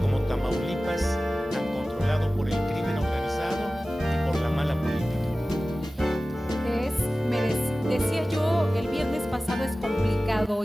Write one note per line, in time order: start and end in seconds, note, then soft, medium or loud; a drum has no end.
0.00 0.46 G1 medium
0.00 0.35 F3 medium
0.00 0.35 G3 soft
0.00 0.36 A#3 soft
0.00 0.35 D4 medium
0.00 0.36 F4 medium
0.00 0.35 A4 medium
0.00 0.37 A4 soft
0.00 0.35 A#4 medium
0.37 1.02 A#3 medium
0.37 1.02 F4 medium
0.37 1.02 A4 medium
0.37 1.02 C5 loud
0.49 0.96 D2 medium
0.49 1.26 G3 medium
0.49 0.85 G3 medium
0.49 1.26 A#3 medium
0.49 0.86 A#3 medium
0.49 1.26 D4 medium
0.49 1.27 F4 medium
0.49 0.86 F4 medium
0.49 1.27 A4 medium
0.49 0.86 A4 medium
0.49 snare medium
0.49 closed hi-hat medium
0.84 1.47 F5 medium
0.84 1.47 G5 medium
0.84 1.47 A5 medium
0.84 open hi-hat soft
1.00 1.96 D2 medium
1.00 1.35 G3 soft
1.00 1.36 A#3 soft
1.00 1.52 A#3 loud
1.00 1.36 F4 soft
1.00 1.52 F4 loud
1.00 1.37 A4 soft
1.00 1.52 A4 loud
1.00 1.52 D5 loud
1.00 open hi-hat soft
1.50 1.85 G3 medium
1.50 1.83 A3 medium
1.50 1.85 A#3 medium
1.50 1.83 D4 medium
1.50 1.86 F4 medium
1.50 1.83 F4 medium
1.50 1.86 A4 medium
1.50 1.83 C5 medium
1.50 snare medium
1.50 closed hi-hat medium
1.84 2.34 A#3 medium
1.84 2.35 F4 medium
1.84 2.35 A4 medium
1.84 2.34 D5 loud
1.84 open hi-hat soft
1.99 2.62 G1 medium
1.99 2.35 G3 soft
1.99 2.35 A#3 medium
1.99 2.36 F4 medium
1.99 2.37 A4 medium
1.99 2.23 A#4 medium
1.99 2.23 F5 medium
1.99 2.23 G5 medium
1.99 2.23 A5 medium
1.99 open hi-hat soft
2.35 2.49 G3 medium
2.35 2.49 A#3 medium
2.35 2.49 D4 medium
2.35 2.49 F4 soft
2.35 2.50 A4 medium
2.50 2.85 G3 medium
2.50 2.85 A#3 medium
2.50 2.98 D4 medium
2.50 2.86 F4 medium
2.50 2.98 A4 medium
2.50 2.86 A4 medium
2.50 2.98 A#4 medium
2.50 2.98 F5 loud
2.50 snare medium
2.50 closed hi-hat medium
2.67 2.82 A1 medium
2.83 2.99 G#1 medium
2.83 2.98 G3 medium
2.83 2.99 A#3 medium
2.83 2.99 D4 soft
2.83 2.99 F4 soft
2.83 2.94 A#4 medium
2.83 2.99 A#4 medium
2.83 2.95 F5 medium
2.83 2.95 G5 medium
2.83 2.95 A5 medium
2.83 open hi-hat soft
3.00 3.96 D2 medium
3.00 3.35 G3 soft
3.00 3.36 A#3 soft
3.00 3.36 F4 soft
3.00 3.81 F4 loud
3.00 3.37 A4 soft
3.00 3.81 A#4 medium
3.00 3.80 D5 medium
3.00 3.81 G5 loud
3.00 open hi-hat soft
3.50 3.85 G3 medium
3.50 3.85 A#3 medium
3.50 3.86 F4 medium
3.50 3.86 A4 medium
3.50 snare medium
3.50 closed hi-hat medium
3.83 4.00 C4 medium
3.83 4.00 F4 medium
3.83 4.00 A4 medium
3.83 4.00 D#5 medium
3.83 open hi-hat soft
3.99 4.95 D#2 medium
3.99 4.34 D#3 soft
3.99 4.35 G3 soft
3.99 4.36 A#3 soft
3.99 4.34 D4 medium
3.99 4.36 D4 soft
3.99 4.33 G4 medium
3.99 4.34 A#4 medium
3.99 4.22 D5 medium
3.99 4.22 D#5 medium
3.99 4.34 F5 loud
3.99 4.22 G5 medium
3.99 4.22 A#5 medium
3.99 open hi-hat soft
4.33 4.96 A#3 medium
4.33 4.96 D#4 medium
4.33 4.96 G4 medium
4.33 4.96 D5 medium
4.33 snare medium
4.33 ride medium
4.50 4.85 D#3 medium
4.50 4.85 G3 medium
4.50 4.85 A#3 medium
4.50 4.86 D4 medium
4.82 4.97 G3 medium
4.82 4.98 A#3 medium
4.82 4.98 D4 medium
4.82 4.98 D#4 medium
4.82 4.98 F4 medium
4.82 4.94 D5 medium
4.82 4.94 D#5 medium
4.82 4.94 G5 medium
4.82 4.94 A5 medium
4.82 open hi-hat soft
4.99 5.46 A#1 medium
4.99 5.34 D#3 soft
4.99 5.35 G3 soft
4.99 5.33 A3 medium
4.99 5.35 A#3 soft
4.99 5.33 D4 medium
4.99 5.36 D4 soft
4.99 5.33 F4 medium
4.99 5.33 C5 medium
4.99 open hi-hat soft
5.34 5.83 G3 medium
5.34 5.83 D4 medium
5.34 5.83 D#4 medium
5.34 5.83 A#4 medium
5.48 5.95 C#2 medium
5.48 5.84 D#3 medium
5.48 5.80 G3 medium
5.48 5.85 G3 medium
5.48 5.79 A#3 medium
5.48 5.85 A#3 medium
5.48 5.80 D4 soft
5.48 5.86 D4 medium
5.48 5.80 D#4 soft
5.48 5.80 F4 medium
5.48 snare medium
5.48 closed hi-hat medium
5.67 snare soft
5.82 snare soft
5.82 open hi-hat soft
5.98 6.94 D2 loud
5.98 6.34 D3 soft
5.98 6.29 F#3 medium
5.98 6.15 F#3 medium
5.98 6.29 A3 medium
5.98 6.35 A3 soft
5.98 6.29 C4 medium
5.98 6.15 C4 medium
5.98 6.35 C4 medium
5.98 6.29 D4 medium
5.98 6.15 D4 medium
5.98 6.29 F#4 medium
5.98 6.36 F#4 soft
5.98 6.15 A4 medium
5.98 6.75 C5 medium
5.98 6.75 D5 medium
5.98 6.75 F#5 medium
5.98 6.75 A5 loud
5.98 open hi-hat soft
6.34 6.96 F#3 medium
6.34 6.96 C4 medium
6.34 6.96 D4 medium
6.34 6.96 A4 medium
6.49 6.84 D3 medium
6.49 6.84 A3 medium
6.49 6.84 C4 medium
6.49 6.85 F#4 medium
6.49 snare medium
6.49 closed hi-hat soft
6.83 open hi-hat soft
6.98 7.94 A2 medium
6.98 7.34 D3 soft
6.98 7.82 A3 medium
6.98 7.34 A3 soft
6.98 7.35 C4 soft
6.98 7.82 D4 medium
6.98 7.82 F#4 medium
6.98 7.35 F#4 soft
6.98 7.82 C5 loud
6.98 open hi-hat soft
7.31 7.43 C5 medium
7.31 7.43 D5 medium
7.31 7.43 F#5 medium
7.31 7.43 A5 medium
7.48 7.83 D3 medium
7.48 7.84 A3 medium
7.48 7.84 C4 medium
7.48 7.84 F#4 medium
7.48 snare medium
7.48 closed hi-hat medium
7.82 7.97 G3 medium
7.82 7.98 A3 medium
7.82 7.97 A#3 medium
7.82 7.97 D4 medium
7.82 7.98 D4 medium
7.82 7.97 F4 medium
7.82 7.98 F#4 medium
7.82 7.97 A4 medium
7.82 7.98 C5 medium
7.82 open hi-hat soft
7.98 8.78 G2 medium
7.98 8.30 F3 medium
7.98 8.33 G3 soft
7.98 8.30 A3 medium
7.98 8.34 A#3 soft
7.98 8.31 D4 medium
7.98 8.34 F4 medium
7.98 8.35 A4 medium
7.98 8.30 A#4 medium
7.98 snare soft
7.98 open hi-hat medium
8.32 8.83 A#3 medium
8.32 8.83 F4 medium
8.32 8.83 A4 medium
8.32 8.83 D5 medium
8.32 snare medium
8.32 ride medium
8.48 9.25 G3 medium
8.48 8.83 G3 medium
8.48 9.25 A#3 medium
8.48 8.84 A#3 medium
8.48 9.25 D4 medium
8.48 9.25 F4 medium
8.48 8.84 F4 medium
8.48 9.25 A4 medium
8.48 8.85 A4 medium
8.82 9.45 A#3 medium
8.82 9.45 F4 medium
8.82 9.45 A4 medium
8.82 9.45 C5 medium
8.82 muted upright bass stroke soft
8.82 open hi-hat soft
8.98 9.77 D2 medium
8.98 9.33 G3 soft
8.98 9.34 A#3 soft
8.98 9.34 F4 soft
8.98 9.35 A4 soft
8.98 open hi-hat soft
9.47 9.83 G3 medium
9.47 9.83 A#3 medium
9.47 9.84 F4 medium
9.47 9.84 A4 medium
9.47 9.70 A#4 medium
9.47 9.70 F5 medium
9.47 9.70 G5 medium
9.47 9.70 A5 medium
9.47 snare medium
9.47 closed hi-hat soft
9.81 10.29 F3 medium
9.81 10.28 D4 medium
9.81 10.29 A4 loud
9.81 10.29 A#4 loud
9.81 muted upright bass stroke soft
9.81 open hi-hat soft
9.97 10.46 G1 medium
9.97 10.32 G3 medium
9.97 10.33 A#3 soft
9.97 10.33 F4 soft
9.97 10.34 A4 medium
9.97 open hi-hat soft
10.31 10.46 F3 medium
10.31 10.46 G3 medium
10.31 10.46 A#3 medium
10.31 10.46 D4 medium
10.31 10.46 F4 soft
10.31 10.46 A4 medium
10.31 10.46 A4 loud